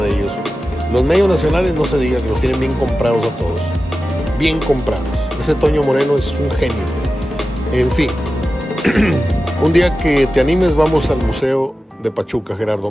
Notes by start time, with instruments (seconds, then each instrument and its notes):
Already playing: grand piano A#4
0.03 closed hi-hat
0.09 sub bass A#1, tine electric piano C#3 G#3 A#3 C4, grand piano C#5, kick, closed hi-hat
0.13 tine electric piano F4
0.26 grand piano F5, closed hi-hat
0.38 high bongo
0.45 snare, closed hi-hat
0.55 closed hi-hat
0.63 sub bass D#2, kick, closed hi-hat
0.72 high bongo
0.78 grand piano F5, closed hi-hat
0.98 kick, closed hi-hat
1.15 snare, closed hi-hat
1.23 tine electric piano C#3 G#3 A#3 C4 F4
1.30 grand piano C#5, snare, closed hi-hat
1.41 sub bass G#1, closed hi-hat, high bongo
1.47 tine electric piano A#2 B2 F#3 G#3, grand piano B4, ambient pad A#5, kick, closed hi-hat
1.52 tine electric piano D#4
1.66 kick, closed hi-hat, high bongo
1.76 high bongo
1.84 snare, closed hi-hat
1.93 closed hi-hat
2.02 sub bass C#2, closed hi-hat
2.11 high bongo
2.19 closed hi-hat
2.28 snare
2.35 grand piano A#4, kick, closed hi-hat
2.46 snare
2.54 snare, closed hi-hat
2.62 tine electric piano B2 F#3 G#3 A#3 D#4, snare
2.71 sub bass B1, closed hi-hat
2.80 closed hi-hat
2.86 sub bass C2, tine electric piano D3 D#3 A#3 C4, grand piano D5, kick, closed hi-hat
2.91 tine electric piano G4
3.04 grand piano F5, closed hi-hat
3.14 high bongo
3.23 snare, closed hi-hat
3.32 closed hi-hat
3.40 sub bass F2, kick, closed hi-hat
3.49 high bongo
3.56 grand piano D#5, closed hi-hat
3.75 kick, closed hi-hat
3.92 snare, closed hi-hat
4.00 tine electric piano D#3 A#3 C4 D4 G4
4.08 grand piano D5, snare, closed hi-hat
4.19 sub bass F1, closed hi-hat, high bongo
4.24 tine electric piano G#3 D#4 F4 G4, grand piano C5, kick, closed hi-hat
4.29 tine electric piano C5
4.44 kick, closed hi-hat
4.53 high bongo
4.62 snare, closed hi-hat
4.71 closed hi-hat
4.79 sub bass A#1, closed hi-hat
4.88 high bongo
4.96 closed hi-hat
5.05 snare
5.12 grand piano D#5, kick, closed hi-hat
5.31 snare, closed hi-hat
5.39 tine electric piano C#3 G#3 A#3 C4 F4, snare
5.48 sub bass A#1, closed hi-hat
5.58 closed hi-hat
5.63 sub bass A#1, tine electric piano C#3 G#3 A#3 C4, grand piano C#5, kick, closed hi-hat
5.68 tine electric piano F4
5.82 grand piano C5, closed hi-hat
5.93 high bongo
6.00 snare, closed hi-hat
6.09 closed hi-hat
6.18 sub bass D#2, kick, closed hi-hat
6.26 high bongo
6.34 grand piano C5, closed hi-hat
6.51 grand piano A#4, kick, closed hi-hat
6.70 snare, closed hi-hat
6.78 tine electric piano C#3 G#3 A#3 C4 F4
6.87 snare, closed hi-hat
6.96 sub bass G#1, closed hi-hat, high bongo
7.02 tine electric piano B2 F#3 G#3 A#3, grand piano D#5, ambient pad A#5, kick, closed hi-hat
7.07 tine electric piano D#4
7.22 kick, closed hi-hat
7.31 closed hi-hat, high bongo
7.39 snare, closed hi-hat
7.48 closed hi-hat
7.57 sub bass C#2, closed hi-hat
7.66 high bongo
7.74 closed hi-hat
7.83 snare
7.90 grand piano B4, kick, closed hi-hat
8.00 snare
8.09 snare, closed hi-hat
8.17 tine electric piano B2 F#3 G#3 A#3 D#4, snare
8.25 sub bass C#2, tine electric piano B2 F#3 G#3 A#3 F4, snare, closed hi-hat
8.35 closed hi-hat
8.41 sub bass C2, tine electric piano D#3 A#3 C4 D4, grand piano C5, kick, closed hi-hat
8.46 tine electric piano G4
8.60 grand piano C5, closed hi-hat
8.70 high bongo
8.78 snare, closed hi-hat
8.87 closed hi-hat
8.95 sub bass F2, kick, closed hi-hat
9.04 high bongo
9.12 grand piano D5, closed hi-hat
9.29 grand piano F5, kick, closed hi-hat
9.46 grand piano D#5, snare, closed hi-hat
9.55 tine electric piano D#3 A#3 C4 D4 G4
9.65 snare, closed hi-hat
9.74 sub bass F1, closed hi-hat, high bongo
9.80 tine electric piano G#3 D#4 F4 G4, grand piano G5, kick, closed hi-hat
9.84 tine electric piano C5
9.98 grand piano F5, kick, closed hi-hat
10.08 high bongo
10.17 snare, closed hi-hat
10.26 closed hi-hat
10.34 sub bass A#1, closed hi-hat
10.43 high bongo
10.51 closed hi-hat
10.61 snare
10.68 grand piano A#4, kick, closed hi-hat
10.86 snare, closed hi-hat
10.94 tine electric piano C#3 G#3 A#3 C4 F4, snare
11.03 sub bass A#1, closed hi-hat
11.12 closed hi-hat
11.18 sub bass A#1, tine electric piano C3 C#3 G#3 A#3, grand piano C5, kick, closed hi-hat
11.23 tine electric piano F4
11.37 grand piano C5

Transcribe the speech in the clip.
de ellos. Los medios nacionales no se diga que los tienen bien comprados a todos bien comprados. Ese Toño Moreno es un genio. En fin, un día que te animes vamos al Museo de Pachuca, Gerardo.